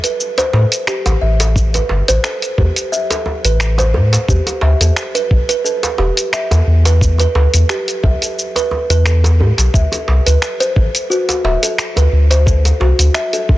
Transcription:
0.04 B4, closed hi-hat, shaker
0.20 shaker
0.38 C5, closed hi-hat, djembe slap, shaker
0.53 A2 A4, djembe slap
0.72 closed hi-hat, shaker
0.87 G4, finger snap, shaker
1.06 A1, closed hi-hat, djembe tone, shaker
1.21 A1 E5
1.40 A4, closed hi-hat, djembe slap, shaker
1.56 kick, shaker
1.74 B4, closed hi-hat, djembe tone, shaker
1.89 G1, djembe slap
2.08 A1 C5, closed hi-hat, djembe tone, shaker
2.24 A4, finger snap, shaker
2.42 closed hi-hat, shaker
2.58 E2 G4, kick, djembe bass
2.76 closed hi-hat, shaker
2.92 E5, shaker
3.10 A4, closed hi-hat, djembe slap, shaker
3.26 djembe tone
3.45 A1 B4, closed hi-hat, shaker
3.60 finger snap, shaker
3.78 C5, closed hi-hat, djembe tone, shaker
3.94 A2 A4, djembe bass
4.13 closed hi-hat, djembe slap, shaker
4.28 E2 G4, kick, shaker
4.46 closed hi-hat, djembe tone, shaker
4.61 D2 E5, djembe slap
4.80 E2 A4, closed hi-hat, djembe tone, shaker
4.96 finger snap, shaker
5.15 B4, closed hi-hat, shaker
5.31 B1, kick
5.49 B4, closed hi-hat, shaker
5.64 A4, shaker
5.83 closed hi-hat, djembe slap, shaker
5.98 E1 G4, djembe slap
6.17 closed hi-hat, shaker
6.33 E5, finger snap, shaker
6.51 E2 A4, closed hi-hat, djembe tone, shaker
6.67 E2
6.85 B4, closed hi-hat, djembe slap, shaker
7.01 kick, shaker
7.18 B4, closed hi-hat, djembe tone, shaker
7.35 D2 A4, djembe slap
7.54 E2, closed hi-hat, djembe tone, shaker
7.69 G4, finger snap, shaker
7.88 closed hi-hat, shaker
8.03 B1 E5, kick, djembe bass
8.22 A4, closed hi-hat, shaker
8.39 shaker
8.56 B4, closed hi-hat, djembe slap, shaker
8.71 djembe tone
8.90 E2 B4, closed hi-hat, shaker
9.06 A4, finger snap, shaker
9.24 E2, closed hi-hat, djembe tone, shaker
9.40 A2 G4, djembe bass
9.58 B1, closed hi-hat, djembe slap, shaker
9.74 D2 E5, kick, shaker
9.92 A4, closed hi-hat, djembe tone, shaker
10.08 C2, djembe slap
10.26 D2 B4, closed hi-hat, djembe tone, shaker
10.42 finger snap, shaker
10.60 C5, closed hi-hat, shaker
10.76 A1 A4, kick
10.95 closed hi-hat, shaker
11.10 F#4, shaker
11.29 closed hi-hat, djembe slap, shaker
11.44 D1 E5, djembe slap
11.63 A4, closed hi-hat, shaker
11.78 finger snap, shaker
11.96 D2 B4, closed hi-hat, djembe tone, shaker
12.13 D2
12.31 C5, closed hi-hat, djembe slap, shaker
12.46 A4, kick, shaker
12.65 closed hi-hat, djembe tone, shaker
12.80 C2 F#4, djembe slap
12.99 D2, closed hi-hat, djembe tone, shaker
13.14 E5, finger snap, shaker
13.33 A4, closed hi-hat, shaker
13.49 A1, kick, djembe bass

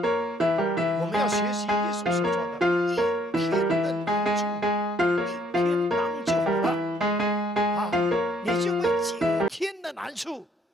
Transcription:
0.03 A#3 A#4 C#5
0.40 E3 E4 E5
0.58 G3 G4 A#4
0.77 E3 E4 E5
1.14 G#3 G#4 G#5
1.32 G#3 G#4 G#5
1.68 G#3 G#4 G#5
2.06 F3 F4 F5
2.24 A#3 A#4 C#5
2.61 F3 F4 F5
2.97 A#3 A#4 C#5
3.34 E3 E4 E5
3.52 G3 G4 A#4
3.70 E3 E4 E5
4.07 G#3 G#4 G#5
4.26 G#3 G#4 G#5
4.62 G#3 G#4 G#5
4.99 F3 F4 F5
5.18 A#3 A#4 C#5
5.54 F3 F4 F5
5.91 A#3 A#4 C#5
6.27 E3 E4 E5
6.46 G3 G4 A#4
6.64 E3 E4 E5
7.01 G#3 G#4 G#5
7.19 G#3 G#4 G#5
7.56 G#3 G#4 G#5
7.92 F3 F4 F5
8.11 A#3 A#4 C#5
8.48 F3 F4 F5
8.84 A#3 A#4 C#5
9.21 E3 E4 E5
9.40 G3 G4 A#4

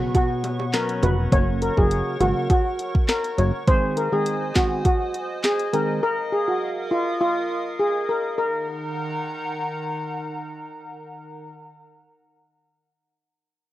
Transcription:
Already playing: B2 C#3 F#3 B3 F#4 B4 C#5 F#5 C#6
0.15 F#4, kick, closed hi-hat, high bongo
0.44 closed hi-hat, high bongo
0.60 high bongo
0.73 F#3 B3 C#4 A#4, snare, clap, closed hi-hat
0.89 closed hi-hat
1.03 F1 C#3 F#3 B3 F#4 B4, closed hi-hat, low bongo
1.32 F#1 C#3 F#3 A#3 F#4 A#4 C#5 C#6, kick, closed hi-hat
1.62 A#4, closed hi-hat
1.77 F#1 C#3 F#3 A#3 F#4 G#4, kick
1.91 closed hi-hat
2.20 G#1 C#3 F#3 A#3 F#4, closed hi-hat
2.50 F#4, kick, closed hi-hat
2.79 closed hi-hat
2.95 kick
3.08 A#4, snare, clap, closed hi-hat
3.24 closed hi-hat
3.38 F#1 C#3 F#3 A#3 F#4 C#5, closed hi-hat
3.67 D#3 G#3 C4 G#4 C5 D#5 G#5 D#6, kick, closed hi-hat
3.97 A#4, closed hi-hat
4.12 D#3 G#3 C4 G#4
4.26 closed hi-hat
4.55 D#3 G#3 C4 F#4 G#4, kick, snare, clap, closed hi-hat
4.85 F#4, kick, closed hi-hat
5.14 closed hi-hat
5.43 G#4, snare, clap, closed hi-hat
5.59 closed hi-hat
5.73 D#3 G#3 C4 G#4 A#4, closed hi-hat
6.03 A#4 F5 D#6
6.32 G#4
6.48 F#4
6.91 F4
7.21 F4
7.79 G#4
8.09 A#4
8.38 D#3 D#4 A#4 F#5 A#5

